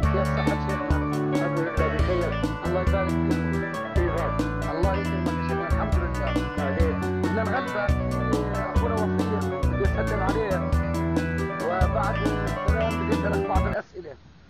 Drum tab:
CC |---------|x--------|---------|---------|
HH |xxxxxxxxx|-xxxxxxxx|xxxxxxxxx|xxxxxxxxx|
SD |--o---o--|--o---oo-|--oo--o--|--o--oo--|
BD |o---o---o|o---o----|o---o---o|o---o----|

CC |---------|---------|---------|
HH |xxxxxxxxx|xxxxxxxxx|xxxxxxxxx|
SD |--o---o--|-oo---ooo|-ooo--oo-|
BD |o---o---o|o---o----|o---o---o|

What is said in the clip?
كيف صحة شيخنا؟ الحمد لله بخير. الله يبارك فيكم. كيفك؟ الله يكرمك يا شيخنا الحمد لله. أهلين بدنا نغلبك في أخونا وفيق بدي أسلم عليك. وبعد السلام بدي أسألك بعض الأسئلة.